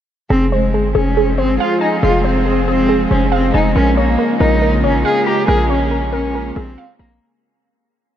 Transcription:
0.30 F1 F3 G#3 C4 G#4 C5
0.52 G#3 C5
0.73 G1 G#4
0.95 F1 C#4 G#4
1.17 G#4
1.38 G1 C4 C5
1.60 F4 F5
1.81 D#4 G#5
2.02 F1 F4 G#4
2.24 C4 C5
2.46 G#4
2.68 C4 G#4
2.89 G#4
3.11 F1 C#4 C5
3.32 C4 F5
3.54 F1 D#4 G#5
3.75 A#1 C#3 A#3 C#4 F4 A#4
3.97 A#3 C#5
4.19 A#4
4.40 A#1 D#4 A#4
4.62 A#4
4.84 G#1 C#4 C#5
4.95 A#1
5.05 G#4 F5
5.26 G4 A#5
5.48 A#1 G#4 A#4
5.69 C#4 C#5
5.91 A#4
6.13 C#4 A#4
6.35 A#4
6.56 A#1 C4 G#4
6.78 F5
6.99 A#1 A#3 A#5

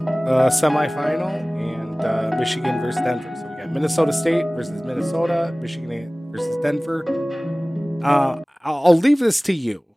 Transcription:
Already playing: C#2 E3 G#3 D#5
0.07 G#3 E5
0.39 G#4 F#5
0.70 G#3 G#5
1.02 E2 D#5
1.35 G#3
1.69 E3
1.99 G#3 E5
2.32 F#4 F#5
2.64 G#3 G#5
2.97 C#2 F#5
3.31 G#3
3.64 E3
3.98 G#3 E5
4.31 G#4 D#5
4.66 G#3
4.96 C#2 E3 G#3 D#4
5.00 C#5
6.38 B4
7.06 C#2 C#5
7.42 E3
7.75 G#3
8.09 E4 D#5

